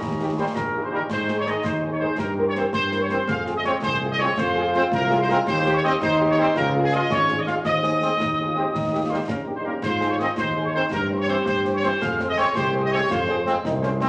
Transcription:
Already playing: G4 A#4 A#5
0.01 D#2, concert bass drum, snare
0.20 A#3 D#4 G4
0.36 D#3 G3 A#3 D#4 G4 C5 C6
0.55 A#1 A#4 A#5, concert bass drum, snare
0.74 A#3 D#4 G4
0.83 C5 C6
0.91 D#3 G3 A#3 D#4 G4 A#4 A#5
1.10 G#2 D#4 C5 C6, concert bass drum, snare, crash
1.28 C4 D#4 G#4, snare
1.38 C#5 C#6
1.46 D#3 G#3 C4 D#4 G#4 D#5 D#6, snare
1.63 D#2 C5 C6, concert bass drum, snare
1.82 C4 D#4 G#4
1.92 C#5 C#6
1.99 D#3 G#3 C4 D#4 G#4 C5 C6
2.18 G2 G4 A#4 A#5, concert bass drum, snare
2.38 C4 E4 A#4
2.47 C#5 C#6
2.55 E3 C4 E4 A#4 C5 C6, snare
2.73 G2 C5 C6, concert bass drum, snare
2.91 C4 E4 A#4, snare
3.01 C#5 C#6
3.09 E3 C4 E4 A#4 C5 C6, snare
3.27 F2 G#4 F5 F6, concert bass drum, snare, crash
3.46 C4 F4 G#4, snare
3.56 D#5 D#6
3.64 G#3 C4 F4 G#4 C#5 C#6, snare
3.82 C2 G#4 C5 C6, concert bass drum, snare
4.01 C4 F4 G#4
4.11 D#5 D#6
4.19 G#3 C4 F4 G#4 C#5 C#6
4.37 F2 F4 C5 C6, concert bass drum, snare
4.55 C4 F4 G#4
4.74 G#3 C4 F4 G#4 C5 C6, snare
4.92 C2 A#4 A#5, concert bass drum, snare
5.10 C4 F4 G#4, snare
5.19 C5 C6
5.28 G#3 C4 F4 G#4 A#4 A#5, snare
5.46 D#2 G4 C5 C6, concert bass drum, snare, crash
5.65 C4 G4, snare
5.74 C#5 C#6
5.83 G3 C4 G4 D#5 D#6, snare
6.02 D#2 D#4 C5 C6, concert bass drum, snare
6.20 C4 G4
6.30 C#5 C#6
6.38 G3 C4 G4 C5 C6
6.56 C#2 F4 A#4 A#5, concert bass drum, snare
6.74 G#3 F4 G#4
6.84 G#4 G#5
6.92 G#3 F4 G#4 D#5 D#6, snare
7.10 G#1 C#4 C#5 C#6, concert bass drum, snare
7.28 G#3 F4 G#4, snare
7.38 D#5 D#6
7.46 G#3 F4 G#4 F5 F6, snare
7.64 D#2 C4 D#5 D#6, concert bass drum, snare, crash
7.83 C4 D#4 G#4, snare
8.01 G#3 C4 D#4 G#4, snare
8.19 D#2 D#4, concert bass drum, snare
8.38 C4 D#4 G#4
8.47 F4
8.55 G#3 C4 D#4 G4 G#4
8.74 D#2 D#4, concert bass drum, snare
8.92 A#3 D#4 G4
9.03 F4
9.09 G3 A#3 D#4 G4 C5 C6
9.28 A#1 C#4 A#4 A#5, concert bass drum, snare
9.46 A#3 D#4 G4
9.56 D#4 C5 C6
9.64 G3 A#3 C#4 D#4 G4 A#4 A#5
9.82 G#2 F4 C5 C6, concert bass drum, snare, crash
10.00 C4 D#4 G#4, snare
10.10 C#5 C#6
10.18 D#3 C4 D#4 G#4 D#5 D#6, snare
10.37 D#2 D#4 C5 C6, concert bass drum, snare
10.56 C4 D#4 G#4
10.65 C#5 C#6
10.73 D#3 C4 D#4 G#4 C5 C6
10.91 G2 G4 A#4 A#5, concert bass drum, snare
11.11 C4 E4 C5
11.18 C#5 C#6
11.27 E3 C4 E4 C5 C6, snare
11.46 G2 C5 C6, concert bass drum, snare
11.65 C4 E4 C5, snare
11.74 C#5 C#6
11.83 E3 C4 E4 C5 C6, snare
12.01 F2 G#4 F5 F6, concert bass drum, snare, crash
12.19 C4 G#4 C5, snare
12.29 D#5 D#6
12.37 G#3 C4 G#4 C5 C#5 C#6, snare
12.55 C2 G4 C5 C6, concert bass drum, snare
12.74 C4 G#4 C5
12.82 D#5 D#6
12.91 G#3 C4 G#4 C5 C#5 C#6
13.10 F2 F4 C5 C6, concert bass drum, snare
13.28 C4 G#4 C5
13.46 G#3 C4 F4 G#4 C5, snare
13.64 C2 D#4, concert bass drum, snare
13.82 C4 C#4 G#4 C5, snare
14.00 G#3 C4 G#4 C5, snare

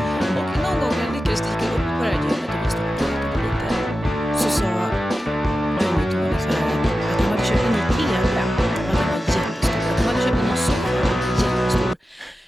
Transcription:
Already playing: D2 D3 A3 D4 A4 D5
0.19 F#2 F#3 C#4 F#4 C#5, snare, open hi-hat, tambourine
0.53 D2 D3 D4 A4 D5, kick, open hi-hat
0.58 A3 D4
0.73 kick
0.90 E2 E3 B3 E4, snare, open hi-hat, tambourine
1.08 D2 D3 A3
1.25 A1 A2 E3 A3 E4 A4 C#5, kick, open hi-hat
1.60 snare, open hi-hat, tambourine
1.77 E2 E3 B3 E4 B4 E5, kick
1.95 open hi-hat
2.11 D2 D3 A3 D4 E4 A4 C#5, kick
2.29 muted overdriven electric guitar stroke, muted fingered electric bass stroke, snare, tambourine
2.48 A1 A2 E3 A3
2.64 kick, open hi-hat
2.99 C#2 C#3 G#3 C#4 G#4 C#5, snare, open hi-hat, tambourine
3.03 C#4
3.33 A1 A2 E3 E4 A4 C#5, kick, open hi-hat
3.37 A3
3.52 kick
3.69 B1 B2 F#3 B3, snare, open hi-hat, tambourine
3.87 A1 A2 E3
4.03 D2 D3 A3 D4 A4 D5, kick, open hi-hat
4.40 snare, open hi-hat, tambourine
4.55 A2 A3 E4 A4 E5, kick
4.75 open hi-hat
4.91 G2 G3 D4 G4 A4 D5, kick
5.09 muted overdriven electric guitar stroke, muted fingered electric bass stroke, snare, open hi-hat, tambourine
5.26 D2 D3 A3 D4
5.45 kick, open hi-hat
5.78 F#2 F#3 C#4 F#4, snare, open hi-hat, tambourine
5.95 F#2 F#3 C#4 F#4 C#5, kick
6.14 open hi-hat
6.32 D2 D3 A3 D4 A4 D5, kick
6.49 snare, open hi-hat, tambourine
6.68 snare
6.83 A1 A2 E3 A3 E4 A4 C#5, kick, snare, crash
7.01 ride
7.18 kick, snare, ride
7.37 B1 B2 F#3 B3 F#4 B4, ride
7.54 kick, snare, ride
7.70 E2 E3 B3 E4 B4, ride
7.89 kick, snare, ride
8.06 B1 B2 F#3 B3 F#4 B4, ride
8.23 kick, snare, ride
8.41 ride
8.58 A1 A2 E3 A3 C#4 E4 A4, kick, snare, ride
8.75 A1 A2 E3, ride
8.93 D2 D3 A3 D4, kick, snare, ride
9.10 muted overdriven electric guitar stroke, muted fingered electric bass stroke, ride
9.28 A1 A2 E3 A3, kick, snare, ride
9.45 muted fingered electric bass stroke, muted overdriven electric guitar stroke, ride
9.62 A1 A2 E3 A3, kick, snare, crash
9.73 tambourine
9.80 ride, tambourine
9.91 tambourine
9.98 kick, snare, ride, tambourine
10.07 tambourine
10.13 B1 B2 F#3 B3 F#4 B4, ride, tambourine
10.25 tambourine
10.32 kick, snare, ride
10.43 tambourine
10.49 E2 E3 B3 E4 B4, ride, tambourine
10.67 kick, snare, ride, tambourine
10.84 B1 B2 F#3 B3, ride, tambourine
10.97 tambourine
11.02 B1 B2 F#3 B3 F#4 B4, kick, snare, ride, tambourine
11.13 tambourine
11.21 ride, tambourine
11.38 kick, snare, ride, tambourine
11.48 tambourine
11.56 ride, tambourine
11.65 tambourine
11.74 kick, snare, ride, tambourine

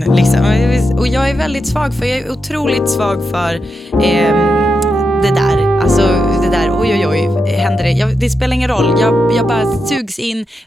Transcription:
0.05 C2 F3 G3 A#3
0.10 D4 F4
1.35 D2
1.68 A#1
1.99 G1
2.64 A#3 C4 D#4 G4
3.62 muted upright bass stroke
3.92 D2 F3 G#3 C4 D4 F4 G#4
4.91 G4
5.21 C2
5.53 G#1
5.82 G1 F3 G#3
5.87 B3 D4 F4
5.93 G4
6.82 G2
6.87 G#4
7.11 B4
7.36 D5
7.58 F5
7.80 C2
8.76 A#1 F3 A#3 D4 D#4 A#4
8.80 G4
9.44 G4
9.73 G1
9.80 G4

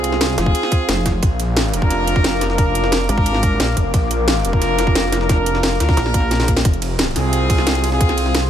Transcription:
Already playing: C2 C4 F4 G#4 F5 C6
0.04 closed hi-hat, ride
0.12 snare
0.21 snare, closed hi-hat, ride
0.29 ride
0.38 F1 C4 F4 G#4, snare, closed hi-hat, ride
0.46 kick
0.55 closed hi-hat, ride
0.63 snare
0.72 kick, closed hi-hat, ride
0.89 F1, snare, closed hi-hat, ride
1.06 kick, snare, closed hi-hat, ride
1.23 A#1 A#4 F5 D6, kick, closed hi-hat, ride
1.40 closed hi-hat, ride
1.57 snare, closed hi-hat, ride
1.73 F1 D4 F4 A#4, closed hi-hat, ride
1.82 kick
1.90 snare, closed hi-hat, ride
2.07 closed hi-hat, ride
2.16 kick
2.24 snare, closed hi-hat, ride
2.41 snare, closed hi-hat, ride
2.50 D4 F4 A#4, snare
2.58 kick, closed hi-hat, ride
2.75 closed hi-hat, ride
2.84 snare
2.92 snare, closed hi-hat, ride
3.01 ride
3.09 G#1 D4 F4 A#4, closed hi-hat, ride
3.18 kick
3.26 closed hi-hat, ride
3.35 snare
3.43 kick, closed hi-hat, ride
3.60 A#1, snare, closed hi-hat, ride
3.77 F1, kick, closed hi-hat, ride
3.94 A#1, kick, closed hi-hat, ride
4.11 closed hi-hat, ride
4.28 snare, closed hi-hat, ride
4.45 F1 D4 F4 A#4, closed hi-hat, ride
4.53 kick
4.62 snare, closed hi-hat, ride
4.79 snare, closed hi-hat, ride
4.87 kick
4.95 snare, closed hi-hat, ride
5.12 snare, closed hi-hat, ride
5.21 D4 F4 A#4, snare
5.29 kick, snare, closed hi-hat, ride
5.46 closed hi-hat, ride
5.55 snare
5.63 snare, closed hi-hat, ride
5.72 ride
5.80 D2 D4 F4 A#4, snare, closed hi-hat, ride
5.89 kick, snare
5.97 A#1, snare, closed hi-hat, ride
6.06 snare
6.14 kick, closed hi-hat, ride
6.31 snare, closed hi-hat, ride
6.40 snare
6.48 kick, closed hi-hat, ride
6.57 snare
6.65 F1 G#4 F5 C6, kick, closed hi-hat, ride
6.74 closed hi-hat
6.82 closed hi-hat, ride
6.99 snare, closed hi-hat, ride
7.16 C2 C4 F4 G#4, snare, closed hi-hat, ride
7.33 closed hi-hat, ride
7.50 kick, closed hi-hat, ride
7.58 snare
7.67 snare, closed hi-hat, ride
7.75 closed hi-hat
7.84 closed hi-hat, ride
7.92 C4 F4 G#4, snare
8.01 kick, closed hi-hat, ride
8.09 snare, closed hi-hat
8.18 closed hi-hat, ride
8.26 snare
8.35 snare, closed hi-hat, ride
8.43 ride

